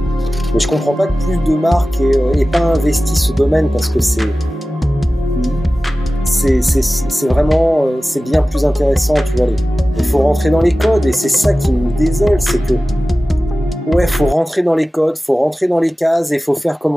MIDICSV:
0, 0, Header, 1, 5, 480
1, 0, Start_track
1, 0, Tempo, 413793
1, 71, Time_signature, 4, 2, 24, 8
1, 16615, End_track
2, 0, Start_track
2, 0, Title_t, "Synth pluck"
2, 0, Program_c, 0, 84
2, 9675, Note_on_c, 0, 78, 108
2, 9914, Note_on_c, 0, 73, 97
2, 10154, Note_on_c, 0, 68, 89
2, 10380, Note_off_c, 0, 78, 0
2, 10394, Note_on_c, 0, 78, 85
2, 10622, Note_off_c, 0, 73, 0
2, 10636, Note_on_c, 0, 73, 96
2, 11337, Note_off_c, 0, 73, 0
2, 11351, Note_on_c, 0, 73, 90
2, 11591, Note_off_c, 0, 73, 0
2, 11591, Note_on_c, 0, 63, 110
2, 11592, Note_off_c, 0, 68, 0
2, 11592, Note_off_c, 0, 78, 0
2, 11832, Note_on_c, 0, 73, 92
2, 12299, Note_off_c, 0, 63, 0
2, 12312, Note_on_c, 0, 63, 85
2, 12789, Note_on_c, 0, 65, 87
2, 13018, Note_off_c, 0, 63, 0
2, 13032, Note_on_c, 0, 63, 92
2, 13260, Note_off_c, 0, 73, 0
2, 13274, Note_on_c, 0, 73, 89
2, 13506, Note_on_c, 0, 67, 114
2, 13510, Note_off_c, 0, 65, 0
2, 13511, Note_off_c, 0, 63, 0
2, 13512, Note_off_c, 0, 73, 0
2, 13751, Note_on_c, 0, 65, 97
2, 13993, Note_on_c, 0, 63, 84
2, 14220, Note_off_c, 0, 67, 0
2, 14234, Note_on_c, 0, 67, 92
2, 14467, Note_off_c, 0, 65, 0
2, 14481, Note_on_c, 0, 65, 100
2, 15179, Note_off_c, 0, 65, 0
2, 15193, Note_on_c, 0, 65, 90
2, 15414, Note_off_c, 0, 63, 0
2, 15428, Note_on_c, 0, 63, 101
2, 15657, Note_off_c, 0, 67, 0
2, 15671, Note_on_c, 0, 67, 96
2, 16137, Note_off_c, 0, 63, 0
2, 16151, Note_on_c, 0, 63, 85
2, 16615, Note_off_c, 0, 63, 0
2, 16615, Note_off_c, 0, 65, 0
2, 16615, Note_off_c, 0, 67, 0
2, 16615, End_track
3, 0, Start_track
3, 0, Title_t, "Ambient pad"
3, 0, Program_c, 1, 92
3, 0, Note_on_c, 1, 51, 74
3, 0, Note_on_c, 1, 55, 69
3, 0, Note_on_c, 1, 61, 67
3, 0, Note_on_c, 1, 65, 68
3, 0, Note_on_c, 1, 72, 80
3, 1943, Note_off_c, 1, 65, 0
3, 1944, Note_off_c, 1, 72, 0
3, 1952, Note_off_c, 1, 55, 0
3, 1990, Note_on_c, 1, 73, 85
3, 1991, Note_on_c, 1, 56, 67
3, 1992, Note_on_c, 1, 66, 68
3, 3865, Note_off_c, 1, 51, 0
3, 3865, Note_off_c, 1, 61, 0
3, 3891, Note_off_c, 1, 73, 0
3, 3892, Note_off_c, 1, 66, 0
3, 3910, Note_on_c, 1, 72, 85
3, 3911, Note_on_c, 1, 51, 77
3, 3911, Note_on_c, 1, 61, 67
3, 3911, Note_on_c, 1, 65, 69
3, 5792, Note_off_c, 1, 56, 0
3, 5811, Note_off_c, 1, 51, 0
3, 5811, Note_off_c, 1, 61, 0
3, 5830, Note_on_c, 1, 55, 67
3, 5830, Note_on_c, 1, 61, 67
3, 5831, Note_on_c, 1, 51, 75
3, 8664, Note_off_c, 1, 65, 0
3, 8664, Note_off_c, 1, 72, 0
3, 8681, Note_off_c, 1, 61, 0
3, 8682, Note_off_c, 1, 51, 0
3, 8682, Note_off_c, 1, 55, 0
3, 9672, Note_on_c, 1, 54, 70
3, 9672, Note_on_c, 1, 56, 73
3, 9673, Note_on_c, 1, 49, 77
3, 9673, Note_on_c, 1, 63, 71
3, 9673, Note_on_c, 1, 66, 89
3, 11572, Note_off_c, 1, 54, 0
3, 11572, Note_off_c, 1, 63, 0
3, 11573, Note_off_c, 1, 66, 0
3, 11592, Note_on_c, 1, 48, 72
3, 11592, Note_on_c, 1, 63, 66
3, 11592, Note_on_c, 1, 65, 82
3, 13473, Note_off_c, 1, 56, 0
3, 13511, Note_on_c, 1, 55, 68
3, 16615, Note_off_c, 1, 48, 0
3, 16615, Note_off_c, 1, 49, 0
3, 16615, Note_off_c, 1, 55, 0
3, 16615, Note_off_c, 1, 63, 0
3, 16615, Note_off_c, 1, 65, 0
3, 16615, End_track
4, 0, Start_track
4, 0, Title_t, "808-style bass"
4, 0, Program_c, 2, 38
4, 70, Note_on_c, 2, 27, 99
4, 549, Note_on_c, 2, 29, 101
4, 567, Note_off_c, 2, 27, 0
4, 778, Note_off_c, 2, 29, 0
4, 1270, Note_on_c, 2, 27, 106
4, 1731, Note_off_c, 2, 27, 0
4, 1991, Note_on_c, 2, 32, 106
4, 2682, Note_off_c, 2, 32, 0
4, 2712, Note_on_c, 2, 32, 104
4, 3172, Note_off_c, 2, 32, 0
4, 3190, Note_on_c, 2, 32, 101
4, 3421, Note_off_c, 2, 32, 0
4, 3431, Note_on_c, 2, 32, 111
4, 3661, Note_off_c, 2, 32, 0
4, 3672, Note_on_c, 2, 32, 103
4, 3901, Note_off_c, 2, 32, 0
4, 3911, Note_on_c, 2, 37, 105
4, 4602, Note_off_c, 2, 37, 0
4, 4632, Note_on_c, 2, 37, 108
4, 5207, Note_off_c, 2, 37, 0
4, 5591, Note_on_c, 2, 49, 103
4, 5821, Note_off_c, 2, 49, 0
4, 5831, Note_on_c, 2, 27, 103
4, 6522, Note_off_c, 2, 27, 0
4, 6551, Note_on_c, 2, 27, 108
4, 7011, Note_off_c, 2, 27, 0
4, 7029, Note_on_c, 2, 27, 102
4, 7260, Note_off_c, 2, 27, 0
4, 7270, Note_on_c, 2, 27, 111
4, 7501, Note_off_c, 2, 27, 0
4, 7511, Note_on_c, 2, 27, 104
4, 7741, Note_off_c, 2, 27, 0
4, 7751, Note_on_c, 2, 27, 104
4, 8110, Note_on_c, 2, 29, 100
4, 8128, Note_off_c, 2, 27, 0
4, 8224, Note_off_c, 2, 29, 0
4, 8472, Note_on_c, 2, 27, 106
4, 8702, Note_off_c, 2, 27, 0
4, 9672, Note_on_c, 2, 32, 110
4, 10362, Note_off_c, 2, 32, 0
4, 10392, Note_on_c, 2, 32, 107
4, 10852, Note_off_c, 2, 32, 0
4, 10871, Note_on_c, 2, 32, 106
4, 11101, Note_off_c, 2, 32, 0
4, 11111, Note_on_c, 2, 32, 115
4, 11341, Note_off_c, 2, 32, 0
4, 11352, Note_on_c, 2, 32, 103
4, 11582, Note_off_c, 2, 32, 0
4, 11592, Note_on_c, 2, 37, 106
4, 12282, Note_off_c, 2, 37, 0
4, 12312, Note_on_c, 2, 37, 108
4, 12887, Note_off_c, 2, 37, 0
4, 13272, Note_on_c, 2, 49, 107
4, 13501, Note_off_c, 2, 49, 0
4, 13511, Note_on_c, 2, 27, 110
4, 14202, Note_off_c, 2, 27, 0
4, 14232, Note_on_c, 2, 27, 114
4, 14692, Note_off_c, 2, 27, 0
4, 14710, Note_on_c, 2, 27, 104
4, 14941, Note_off_c, 2, 27, 0
4, 14950, Note_on_c, 2, 27, 115
4, 15180, Note_off_c, 2, 27, 0
4, 15191, Note_on_c, 2, 27, 107
4, 15421, Note_off_c, 2, 27, 0
4, 15430, Note_on_c, 2, 27, 104
4, 15790, Note_on_c, 2, 29, 101
4, 15808, Note_off_c, 2, 27, 0
4, 15904, Note_off_c, 2, 29, 0
4, 16151, Note_on_c, 2, 27, 109
4, 16615, Note_off_c, 2, 27, 0
4, 16615, End_track
5, 0, Start_track
5, 0, Title_t, "Drums"
5, 1990, Note_on_c, 9, 42, 72
5, 1991, Note_on_c, 9, 36, 113
5, 2106, Note_off_c, 9, 42, 0
5, 2107, Note_off_c, 9, 36, 0
5, 2473, Note_on_c, 9, 42, 79
5, 2589, Note_off_c, 9, 42, 0
5, 2712, Note_on_c, 9, 36, 89
5, 2828, Note_off_c, 9, 36, 0
5, 2947, Note_on_c, 9, 42, 73
5, 2955, Note_on_c, 9, 39, 100
5, 3063, Note_off_c, 9, 42, 0
5, 3071, Note_off_c, 9, 39, 0
5, 3191, Note_on_c, 9, 42, 76
5, 3307, Note_off_c, 9, 42, 0
5, 3431, Note_on_c, 9, 42, 75
5, 3547, Note_off_c, 9, 42, 0
5, 3671, Note_on_c, 9, 36, 91
5, 3671, Note_on_c, 9, 42, 71
5, 3787, Note_off_c, 9, 36, 0
5, 3787, Note_off_c, 9, 42, 0
5, 3910, Note_on_c, 9, 42, 70
5, 3911, Note_on_c, 9, 36, 110
5, 4026, Note_off_c, 9, 42, 0
5, 4027, Note_off_c, 9, 36, 0
5, 4393, Note_on_c, 9, 42, 80
5, 4509, Note_off_c, 9, 42, 0
5, 4632, Note_on_c, 9, 36, 90
5, 4748, Note_off_c, 9, 36, 0
5, 4867, Note_on_c, 9, 42, 72
5, 4875, Note_on_c, 9, 39, 100
5, 4983, Note_off_c, 9, 42, 0
5, 4991, Note_off_c, 9, 39, 0
5, 5112, Note_on_c, 9, 42, 73
5, 5228, Note_off_c, 9, 42, 0
5, 5351, Note_on_c, 9, 42, 76
5, 5467, Note_off_c, 9, 42, 0
5, 5591, Note_on_c, 9, 36, 90
5, 5591, Note_on_c, 9, 42, 73
5, 5707, Note_off_c, 9, 36, 0
5, 5707, Note_off_c, 9, 42, 0
5, 5830, Note_on_c, 9, 42, 73
5, 5831, Note_on_c, 9, 36, 117
5, 5946, Note_off_c, 9, 42, 0
5, 5947, Note_off_c, 9, 36, 0
5, 6311, Note_on_c, 9, 42, 83
5, 6427, Note_off_c, 9, 42, 0
5, 6551, Note_on_c, 9, 36, 93
5, 6667, Note_off_c, 9, 36, 0
5, 6786, Note_on_c, 9, 42, 69
5, 6794, Note_on_c, 9, 39, 102
5, 6902, Note_off_c, 9, 42, 0
5, 6910, Note_off_c, 9, 39, 0
5, 7032, Note_on_c, 9, 42, 75
5, 7148, Note_off_c, 9, 42, 0
5, 7271, Note_on_c, 9, 42, 74
5, 7387, Note_off_c, 9, 42, 0
5, 7511, Note_on_c, 9, 36, 87
5, 7511, Note_on_c, 9, 42, 73
5, 7627, Note_off_c, 9, 36, 0
5, 7627, Note_off_c, 9, 42, 0
5, 7750, Note_on_c, 9, 42, 72
5, 7751, Note_on_c, 9, 36, 111
5, 7866, Note_off_c, 9, 42, 0
5, 7867, Note_off_c, 9, 36, 0
5, 8233, Note_on_c, 9, 42, 82
5, 8349, Note_off_c, 9, 42, 0
5, 8472, Note_on_c, 9, 36, 90
5, 8588, Note_off_c, 9, 36, 0
5, 8711, Note_on_c, 9, 36, 104
5, 8716, Note_on_c, 9, 38, 86
5, 8827, Note_off_c, 9, 36, 0
5, 8832, Note_off_c, 9, 38, 0
5, 9670, Note_on_c, 9, 42, 73
5, 9672, Note_on_c, 9, 36, 115
5, 9786, Note_off_c, 9, 42, 0
5, 9788, Note_off_c, 9, 36, 0
5, 10153, Note_on_c, 9, 42, 83
5, 10269, Note_off_c, 9, 42, 0
5, 10393, Note_on_c, 9, 36, 88
5, 10395, Note_on_c, 9, 37, 91
5, 10509, Note_off_c, 9, 36, 0
5, 10511, Note_off_c, 9, 37, 0
5, 10629, Note_on_c, 9, 42, 77
5, 10636, Note_on_c, 9, 39, 103
5, 10745, Note_off_c, 9, 42, 0
5, 10752, Note_off_c, 9, 39, 0
5, 10873, Note_on_c, 9, 42, 78
5, 10989, Note_off_c, 9, 42, 0
5, 11112, Note_on_c, 9, 42, 82
5, 11228, Note_off_c, 9, 42, 0
5, 11351, Note_on_c, 9, 42, 74
5, 11352, Note_on_c, 9, 36, 93
5, 11467, Note_off_c, 9, 42, 0
5, 11468, Note_off_c, 9, 36, 0
5, 11591, Note_on_c, 9, 42, 74
5, 11592, Note_on_c, 9, 36, 118
5, 11707, Note_off_c, 9, 42, 0
5, 11708, Note_off_c, 9, 36, 0
5, 12073, Note_on_c, 9, 42, 81
5, 12189, Note_off_c, 9, 42, 0
5, 12312, Note_on_c, 9, 36, 90
5, 12428, Note_off_c, 9, 36, 0
5, 12547, Note_on_c, 9, 42, 78
5, 12555, Note_on_c, 9, 39, 103
5, 12663, Note_off_c, 9, 42, 0
5, 12671, Note_off_c, 9, 39, 0
5, 12792, Note_on_c, 9, 42, 76
5, 12908, Note_off_c, 9, 42, 0
5, 12914, Note_on_c, 9, 37, 93
5, 13030, Note_off_c, 9, 37, 0
5, 13031, Note_on_c, 9, 42, 81
5, 13147, Note_off_c, 9, 42, 0
5, 13157, Note_on_c, 9, 37, 94
5, 13271, Note_on_c, 9, 42, 74
5, 13272, Note_on_c, 9, 36, 93
5, 13273, Note_off_c, 9, 37, 0
5, 13387, Note_off_c, 9, 42, 0
5, 13388, Note_off_c, 9, 36, 0
5, 13509, Note_on_c, 9, 42, 74
5, 13511, Note_on_c, 9, 36, 122
5, 13625, Note_off_c, 9, 42, 0
5, 13627, Note_off_c, 9, 36, 0
5, 13992, Note_on_c, 9, 42, 84
5, 14108, Note_off_c, 9, 42, 0
5, 14232, Note_on_c, 9, 36, 96
5, 14234, Note_on_c, 9, 37, 94
5, 14348, Note_off_c, 9, 36, 0
5, 14350, Note_off_c, 9, 37, 0
5, 14466, Note_on_c, 9, 42, 75
5, 14474, Note_on_c, 9, 39, 110
5, 14582, Note_off_c, 9, 42, 0
5, 14590, Note_off_c, 9, 39, 0
5, 14711, Note_on_c, 9, 42, 79
5, 14827, Note_off_c, 9, 42, 0
5, 14950, Note_on_c, 9, 42, 84
5, 15066, Note_off_c, 9, 42, 0
5, 15190, Note_on_c, 9, 42, 77
5, 15191, Note_on_c, 9, 36, 89
5, 15306, Note_off_c, 9, 42, 0
5, 15307, Note_off_c, 9, 36, 0
5, 15428, Note_on_c, 9, 42, 75
5, 15430, Note_on_c, 9, 36, 117
5, 15544, Note_off_c, 9, 42, 0
5, 15546, Note_off_c, 9, 36, 0
5, 15912, Note_on_c, 9, 42, 86
5, 16028, Note_off_c, 9, 42, 0
5, 16151, Note_on_c, 9, 36, 92
5, 16153, Note_on_c, 9, 37, 91
5, 16267, Note_off_c, 9, 36, 0
5, 16269, Note_off_c, 9, 37, 0
5, 16385, Note_on_c, 9, 42, 75
5, 16393, Note_on_c, 9, 39, 105
5, 16501, Note_off_c, 9, 42, 0
5, 16509, Note_off_c, 9, 39, 0
5, 16615, End_track
0, 0, End_of_file